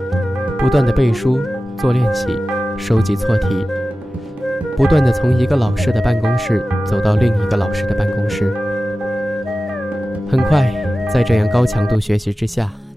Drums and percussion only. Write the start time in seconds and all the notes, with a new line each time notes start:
0.12 tabla tin, tabla ge
0.36 tabla na
0.48 tabla ke
0.59 tabla na
0.84 tabla na
1.07 tabla te
1.30 tabla te
1.54 tabla tin
1.79 tabla na
2.02 tabla tin
2.49 tabla na
2.97 tabla na, tabla ge
3.43 tabla tin, tabla ge
3.91 tabla te
4.02 tabla te
4.14 tabla ke
4.26 tabla te
4.37 tabla te
4.49 tabla te
4.61 tabla ke
4.73 tabla te
4.85 tabla na, tabla ge
5.31 tabla tin, tabla ge
5.55 tabla na
5.67 tabla ke
5.78 tabla tin, tabla ge
6.25 tabla na
6.71 tabla na, tabla ge
7.17 tabla tin, tabla ge
7.40 tabla na
7.62 tabla tin, tabla ge
8.08 tabla te
8.20 tabla te
8.32 tabla ke
8.44 tabla te
8.56 tabla na
9.01 tabla tin
9.47 tabla tin
9.69 tabla na
9.92 tabla te
10.03 tabla te
10.15 tabla ke
10.27 tabla te
10.38 tabla na, tabla ge
10.84 tabla tin, tabla ge
11.07 tabla na
11.28 tabla tin, tabla ge
11.73 tabla na